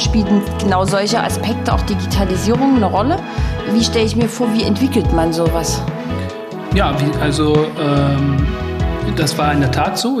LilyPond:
<<
  \new Staff \with { instrumentName = "Clean electric guitar" } { \time 4/4 \key e \major \tempo 4 = 72 r16 <e' gis' a' b'>8 r8 <e' gis' a' cis''>16 r4 <e' gis' a' cis''>8 r16 <e' gis' a' b'>8 r16 | r16 <e' gis' a' b'>8 r8 <e' gis' a' b'>16 r4 <e' gis' a' cis''>8 r16 <e' gis' a' cis''>8 r16 | r16 <e' fis' gis' dis''>8 r8 <e' fis' gis' dis''>16 r4 <e' fis' gis' e''>8 r16 <e' fis' gis' dis''>8 r16 | }
  \new Staff \with { instrumentName = "Analog polysynth" } { \time 4/4 \key e \major <e a b gis'>8 <e a b gis'>16 r8 <e a b gis''>8. <e a b gis''>8 <e a b gis''>8 <e a b b'>16 r8 <e a b gis''>16~ | <e a b gis''>8 <e a b gis'>16 r8 <e a b gis''>8. <e a b gis''>8 <e a b gis''>8 <e a b b'>16 r8 <e gis dis' fis'>16~ | <e gis dis' fis'>8 <e gis dis' fis'>16 r8 <e gis fis' dis''>8. <e gis fis' dis''>8 <e gis fis'>8 <e gis dis' b'>16 r8 <e gis fis'>16 | }
  \new Staff \with { instrumentName = "Fretless electric bass" } { \clef bass \time 4/4 \key e \major fis,,16 r16 e,16 fis,,16 r8 fis,8. fis,8 e,,16 r16 fis,16 fis,,16 r16 | fis,,16 r16 e,16 fis,,16 r8 fis,8 fis,,16 r8 b,,16 r16 fis,16 r8 | e,,16 r16 b,,16 e,,16 r8 e,8. e,8 b,,16 r16 e,16 e,,16 r16 | }
  \new DrumStaff \with { instrumentName = "Drums" } \drummode { \time 4/4 <hh bd>16 hh16 hh16 hh16 <hh sn>16 hh16 hh16 hh16 <hh bd>16 hh16 <hh bd>16 hh16 <hh sn>16 hh16 hh16 hh16 | <hh bd>16 hh16 hh16 hh16 <hh sn>16 hh16 hh16 hh16 <hh bd>16 hh16 <hh bd sn>16 hh16 <hh sn>16 hh16 hh16 hh16 | <hh bd>16 hh16 hh16 hh16 <hh sn>16 hh16 hh16 hh16 <hh bd>16 hh16 <hh bd>16 hh16 <hh sn>16 hh16 hh16 hh16 | }
>>